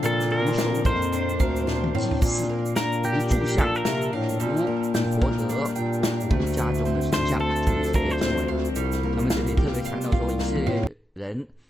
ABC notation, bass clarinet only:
X:1
M:4/4
L:1/8
Q:"Swing 16ths" 1/4=110
K:Bblyd
V:1 name="Bass clarinet" clef=bass
B,,3 F,,2 D,,2 A,, | B,,2 B,,3 B,, C, A,, | B,,2 B,,2 z B,,2 D,,- | D,,2 D,,3 D,, D,, D,, |
C,,2 C,,2 z C,,2 A,, |]